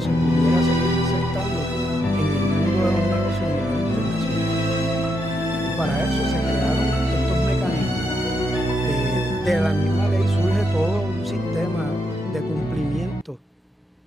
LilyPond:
<<
  \new Staff \with { instrumentName = "Violin section" } { \time 3/4 \key e \minor \tempo 4 = 96 b''2 e'''4 | d'''4 c'''4 b''16 c'''16 d'''8 | e'''2 a'''4 | g'''4 fis'''4 e'''4 |
fis'''4. a'''4. | g'''8. fis'''16 d'''16 e'''16 fis'''8 e'''8 b''8 | c'''8. d'''16 c'''16 b''16 a''8 fis''4 | }
  \new Staff \with { instrumentName = "Violin section" } { \time 3/4 \key e \minor b'2 e''4 | d''4 c''4 b'16 c''16 d''8 | e''2 a''4 | g''4 fis''4 e''4 |
fis''4. a''4. | g''8. fis''16 d''16 e''16 fis''8 e''8 b'8 | c''8. d''16 c''16 b'16 a'8 fis'4 | }
  \new Staff \with { instrumentName = "Grand piano" } { \time 3/4 \key e \minor e,16 b,16 b16 g'16 b'16 g'16 g''16 b''16 g''16 b'16 b16 b,16 | g,16 g16 b16 e'16 e''16 b'16 e''16 e'''16 e''16 e'16 b16 g16 | a,16 e16 c'16 e'16 e''16 c''16 e''16 e'''16 e''16 e'16 c'16 e16 | c,16 c16 a16 e'16 e''16 a'16 e''16 e'''16 e''16 e'16 a16 c16 |
b,,16 fis,16 fis16 dis'16 b'16 fis'16 dis''16 b''16 dis''16 b'16 fis16 fis,16 | g,16 g16 b16 e'16 b'16 e'16 e''16 b''16 e''16 b'16 b16 g16 | a,16 e16 g16 e'16 a,16 a16 fis16 fis'16 b,,16 fis,16 fis16 dis'16 | }
  \new Staff \with { instrumentName = "Viola section" } { \time 3/4 \key e \minor << { g'2 g'8 fis'8 | e'2 e'4 | e'2 e'4 | e'2 e'4 |
dis'16 fis'16 dis'16 fis'16 dis'16 fis'16 dis'16 fis'16 dis'16 fis'16 dis'16 fis'16 | e'16 g'16 e'16 g'16 e'16 g'16 e'16 g'16 e'16 g'16 e'16 g'16 | g'16 a'16 g'16 a'16 fis'16 a'16 fis'16 a'16 dis'16 fis'16 dis'16 fis'16 | } \\ { b2 b4 | b2 b4 | c'2 c'8 b8 | a2 a4 |
dis16 fis16 dis16 fis16 dis16 fis16 dis16 fis16 dis16 fis16 dis16 fis16 | g16 b16 g16 b16 g16 b16 g16 b16 g16 b16 g16 b16 | a16 c'16 a16 c'16 a16 c'16 a16 c'16 fis16 b16 fis16 b16 | } >> }
  \new Staff \with { instrumentName = "Cello section" } { \clef bass \time 3/4 \key e \minor e,2. | g,2. | a,2. | c2. |
b,2. | g,2. | a,2 b,4 | }
  \new Staff \with { instrumentName = "Double bass section" } { \clef bass \time 3/4 \key e \minor e,,2. | g,,2. | a,,2. | c,2. |
b,,2. | g,,2. | a,,2 b,,4 | }
>>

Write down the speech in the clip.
se pudiera seguir insertando en el mundo de los negocios a nivel internacional. Y para eso se crearon estos mecanismos. Eh, de la misma ley surge todo un sistema de cumplimiento